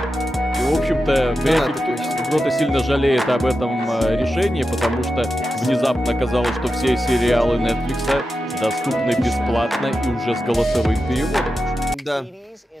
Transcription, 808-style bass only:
0.00 0.30 B1 loud
0.34 0.73 B1 loud
0.75 0.94 E1 loud
0.95 1.64 E1 loud
2.69 3.08 C#2 loud
3.40 3.60 C#2 loud
4.01 4.21 D#1 loud
4.22 5.40 D#2 loud
5.95 6.83 B1 loud
6.87 7.26 B1 loud
7.28 7.47 E1 loud
7.48 8.17 E1 loud
9.22 9.61 C#2 loud
9.93 10.13 C#2 loud
10.54 10.74 D#1 loud
10.75 11.14 D#2 loud
11.16 11.55 D#1 loud
11.56 11.94 D#1 loud

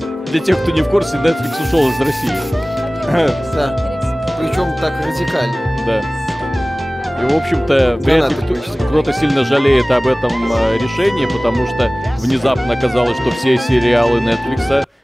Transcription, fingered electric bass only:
0.52 0.72 A1 medium
0.76 1.08 A#1 medium
1.14 1.25 A#1 medium
1.27 muted fingered electric bass stroke soft
1.39 1.50 A#2 loud
1.64 1.75 A#1 medium
1.77 2.02 A#1 medium
2.02 2.23 A1 loud
2.27 2.48 A#1 medium
2.52 2.73 A1 loud
2.77 2.98 A1 loud
3.02 3.23 A1 medium
3.28 3.49 B1 medium
3.53 3.79 B1 medium
3.78 3.98 G1 medium
4.03 4.28 B1 loud
4.28 4.49 A1 medium
4.53 5.05 C2 loud
5.15 5.26 C2 medium
5.40 5.51 C3 medium
5.65 5.76 C3 medium
5.78 5.99 C2 medium
6.03 6.24 C2 medium
6.28 6.49 A#1 medium
6.53 6.74 F1 loud
6.78 6.99 F1 medium
7.04 7.25 F1 medium
7.29 7.54 F1 medium
7.54 7.75 G1 medium
7.79 7.89 F2 loud
7.92 8.02 F1 medium
8.17 8.29 A1 medium
8.29 8.40 G1 medium
8.42 8.52 A#1 medium
8.67 8.77 A1 medium
8.79 9.11 A#1 medium
9.17 9.27 A#1 medium
9.29 muted fingered electric bass stroke soft
9.42 9.52 A#2 medium
9.67 9.77 A#1 medium
9.79 10.00 A#1 medium
10.04 10.25 A1 medium
10.29 10.55 A#1 medium
10.55 10.76 A1 loud
10.80 11.01 A1 medium
11.05 11.26 A1 medium
11.30 11.51 B1 medium
11.55 11.76 B1 medium
11.80 12.01 G1 loud
12.05 12.26 B1 medium
12.30 12.51 A1 medium
12.55 13.08 C2 loud
13.18 13.29 C2 medium
13.30 muted fingered electric bass stroke soft
13.43 13.54 C3 medium
13.69 13.79 C3 medium
13.81 14.02 C2 medium
14.06 14.31 C2 medium
14.31 14.52 A#1 loud
14.57 14.78 F1 loud
14.81 14.84 F1 medium

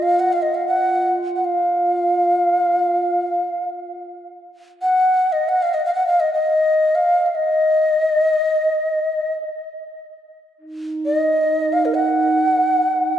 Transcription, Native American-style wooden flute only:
0.02 0.21 F5 medium
0.19 0.34 F#5 medium
0.33 0.44 F5 medium
0.42 0.56 D#5 medium
0.54 0.67 F5 medium
0.67 1.13 F#5 medium
1.36 1.46 F#5 soft
1.45 3.67 F5 medium
4.82 5.34 F#5 medium
5.32 5.50 D#5 medium
5.49 5.64 F#5 medium
5.62 5.75 F5 medium
5.74 5.85 D#5 medium
5.85 5.94 F5 medium
5.94 6.06 F#5 medium
6.07 6.21 F5 medium
6.20 6.33 D#5 medium
6.34 6.97 D#5 medium
6.95 7.26 F5 medium
7.26 7.37 F5 soft
7.35 9.34 D#5 medium
11.06 11.74 D#5 medium
11.73 11.87 F5 medium
11.85 11.96 A#4 medium
11.95 13.18 F#5 medium

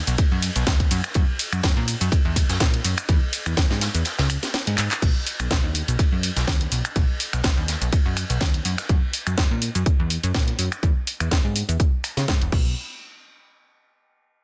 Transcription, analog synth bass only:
0.07 0.16 B1 medium
0.32 0.50 F#2 medium
0.56 0.64 B1 loud
0.91 1.01 F#2 medium
1.15 1.26 F#2 loud
1.53 1.61 F#2 medium
1.77 1.95 A#2 medium
2.01 2.10 F#2 medium
2.25 2.44 E2 medium
2.49 2.58 F#2 loud
2.60 2.80 A#2 loud
2.85 2.95 F#2 medium
3.09 3.19 E2 loud
3.46 3.55 E2 medium
3.70 3.89 G#2 medium
3.95 4.03 E2 medium
4.19 4.37 C#2 medium
4.67 4.76 G#2 loud
4.78 4.89 G#2 medium
5.02 5.13 B1 loud
5.40 5.48 B1 medium
5.51 5.61 B1 medium
5.64 5.82 D#2 medium
5.88 5.97 B1 medium
6.12 6.31 F#2 medium
6.36 6.45 B1 loud
6.72 6.82 B1 medium
6.96 7.06 B1 loud
7.33 7.42 B1 medium
7.57 7.76 D#2 medium
7.81 7.90 B1 medium
8.06 8.24 F#2 medium
8.30 8.39 B1 loud
8.41 8.60 D#2 loud
8.65 8.76 F#2 medium
8.89 9.00 F#2 loud
9.27 9.35 F#2 medium
9.51 9.70 A#2 medium
9.75 9.84 F#2 medium
9.99 10.18 E2 medium
10.24 10.32 F#2 loud
10.59 10.69 F#2 medium
10.83 10.93 E2 loud
11.20 11.29 E2 medium
11.31 11.42 E2 medium
11.44 11.63 G#2 medium
11.69 11.77 E2 medium
12.17 12.26 C#3 loud
12.28 12.39 G#2 medium
12.41 12.50 E1 medium
12.52 12.75 B1 loud

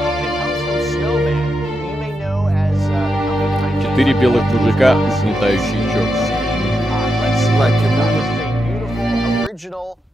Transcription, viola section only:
0.00 1.61 F4 soft
2.71 3.73 D4 soft
3.74 4.75 D4 soft
4.78 5.28 D4 soft
5.29 5.78 C4 soft
5.80 6.80 C4 soft
6.82 7.84 C4 soft
7.86 8.37 C4 soft
8.90 9.47 A#3 soft

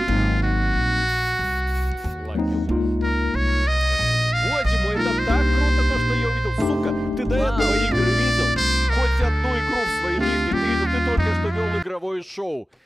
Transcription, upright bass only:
0.08 0.70 G#1 loud
0.74 1.36 A#1 medium
1.39 1.89 C2 medium
1.92 muted upright bass stroke soft
2.04 2.66 D#2 medium
2.69 3.31 C#2 loud
3.34 3.96 C2 medium
3.99 4.50 A#1 medium
4.52 muted upright bass stroke soft
4.65 5.27 B1 medium
5.30 5.92 C2 loud
5.94 6.57 A#1 medium
6.60 7.11 F1 loud
7.13 muted upright bass stroke soft
7.25 7.87 G1 medium
7.91 8.53 A#1 loud
8.56 9.18 C2 medium
9.21 9.72 D2 medium
9.74 muted upright bass stroke soft
9.86 10.48 D2 medium
10.52 11.14 D#2 loud
11.17 11.79 F2 medium

